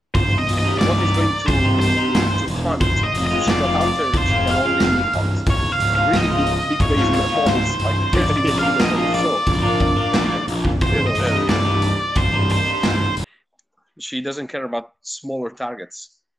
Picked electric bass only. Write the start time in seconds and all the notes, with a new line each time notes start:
0.15 C1
0.48 C1
0.83 C1
1.48 C1
2.15 C1
2.48 E1
2.81 F1
3.14 F1
3.47 F1
4.14 F1
4.81 F1
5.14 C1
5.47 C#1
5.80 C#1
6.13 C#1
6.80 C#1
7.46 C#1
7.80 C1
8.13 A#1
8.47 A#1
8.80 A#1
9.47 A#1
10.14 A#1
10.48 A#1
10.82 C1
11.15 C1
11.48 C1
12.16 C1
12.83 C1
13.18 D#1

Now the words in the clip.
Mm, What is going to to hunt? If she got hunter, she can only hunt really big big base models like 50 millimeters and so. yeah, yeah, that's true. Yeah. She doesn't care about smaller targets.